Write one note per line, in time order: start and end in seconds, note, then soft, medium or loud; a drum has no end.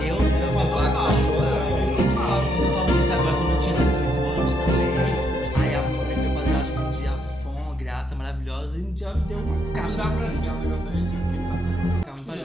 0.00 0.15 C2 medium
0.00 0.15 C3 medium
0.00 1.99 D#3 medium
0.00 0.16 C4 medium
0.00 0.15 G4 medium
0.00 1.95 C5 medium
0.00 1.35 D#5 soft
0.00 0.16 G5 medium
0.00 1.35 G6 medium
0.19 0.31 C2 medium
0.19 0.27 C2 medium
0.19 5.53 C2 medium
0.19 0.37 C2 medium
0.19 0.27 C3 medium
0.19 1.95 C3 medium
0.19 0.37 G#3 medium
0.19 1.95 C4 medium
0.19 0.47 D#4 medium
0.19 1.95 G#4 medium
0.19 1.95 G#5 medium
0.19 taiko medium
0.49 0.67 C3 medium
0.79 0.87 C2 medium
0.79 0.91 C2 medium
0.79 0.97 C2 medium
0.79 0.87 C3 medium
0.79 0.87 C4 medium
0.79 0.97 G#4 medium
0.79 2.55 G#6 soft
1.09 1.17 C2 medium
1.09 1.21 C2 medium
1.09 1.27 C2 medium
1.09 1.17 C3 medium
1.09 1.27 G#3 medium
1.09 1.37 D#4 medium
1.09 taiko low-mid medium
1.39 1.57 C3 medium
1.39 taiko mid medium
1.68 1.86 C2 medium
1.68 taiko low medium
1.98 2.10 C2 medium
1.98 2.16 C2 medium
1.98 2.07 C2 medium
1.98 2.07 C3 medium
1.98 4.63 D3 medium
1.98 5.40 F3 medium
1.98 3.74 A#3 medium
1.98 2.16 A#3 medium
1.98 2.26 F4 medium
1.98 3.73 A#4 medium
1.98 3.74 D5 medium
1.98 3.77 A#5 medium
1.98 taiko medium
2.28 2.46 C3 medium
2.58 2.76 C2 medium
2.58 2.66 C2 medium
2.58 2.70 C2 medium
2.58 2.67 C3 medium
2.58 2.67 D4 medium
2.58 2.76 A#4 medium
2.88 3.06 C2 loud
2.88 2.96 C2 medium
2.88 3.00 C2 medium
2.88 2.97 C3 medium
2.88 3.06 A#3 medium
2.88 3.16 F4 medium
3.17 3.35 C3 medium
3.17 4.93 C5 soft
3.17 4.93 C6 medium
3.47 3.65 C2 medium
3.77 3.95 C2 medium
3.77 3.90 C2 medium
3.77 3.86 C2 medium
3.77 3.86 C3 medium
3.77 3.96 F3 medium
3.77 7.35 C4 medium
3.77 4.06 F4 medium
3.77 5.39 A4 medium
3.77 7.36 C5 medium
3.77 5.53 A5 medium
3.77 taiko loud
4.07 4.25 C3 medium
4.37 4.55 C2 medium
4.37 4.49 C2 medium
4.37 4.45 C2 medium
4.37 4.46 C3 medium
4.37 4.46 C4 medium
4.37 4.55 F4 medium
4.37 6.13 D5 soft
4.37 6.13 D6 medium
4.67 4.85 C2 medium
4.67 4.79 C2 medium
4.67 4.75 C2 medium
4.67 7.36 C3 medium
4.67 4.76 C3 medium
4.67 4.85 F3 medium
4.67 4.95 F4 medium
4.97 5.15 C3 medium
4.97 6.72 G5 soft
4.97 6.72 G6 medium
5.26 5.44 C2 medium
5.56 5.74 C2 medium
5.56 5.64 C2 medium
5.56 5.69 C2 medium
5.56 9.11 C2 medium
5.56 5.75 C3 medium
5.56 5.65 C3 medium
5.56 7.32 D#3 medium
5.56 5.84 D#4 medium
5.56 7.32 G4 medium
5.56 7.33 G5 medium
5.56 taiko medium
5.86 6.04 C3 medium
6.16 6.34 C2 medium
6.16 6.28 C2 medium
6.16 6.24 C2 soft
6.16 6.25 C3 soft
6.16 6.34 C4 medium
6.16 6.25 C4 medium
6.46 6.64 C2 medium
6.46 6.54 C2 medium
6.46 6.58 C2 medium
6.46 6.54 C3 medium
6.46 6.64 C3 medium
6.46 6.74 D#4 medium
6.76 6.94 C3 medium
6.76 7.32 D#5 soft
6.76 7.32 D#6 medium
7.05 7.23 C2 medium
9.14 10.95 D#1 medium
9.14 10.90 D#2 soft
9.14 9.33 D#2 medium
9.14 10.90 D#2 soft
9.14 9.33 D#3 medium
9.14 10.90 G3 soft
9.14 10.90 G4 soft
9.14 10.90 A#4 soft
9.14 10.90 G5 soft
9.14 taiko medium
9.45 9.63 D#2 medium
9.74 9.92 D#3 medium
9.74 9.93 A#3 soft
9.74 11.50 A#5 soft
9.74 11.50 A#6 soft
10.04 10.22 D#2 medium
10.04 10.22 D#3 medium
10.34 10.52 D#2 soft
10.34 10.52 D#4 medium
10.64 10.82 D#2 medium
10.64 10.82 D#4 medium
10.93 12.03 F1 soft
10.93 12.03 F1 medium
10.93 11.12 F2 medium
10.93 12.03 F2 soft
10.93 11.12 F3 medium
10.93 12.03 C4 soft
10.93 12.03 F4 soft
10.93 12.03 G#4 soft
10.93 12.03 G#5 soft
11.23 11.41 F2 medium
11.53 11.71 F3 medium
11.53 11.72 C4 medium
11.83 12.01 F2 medium
11.83 12.01 F3 medium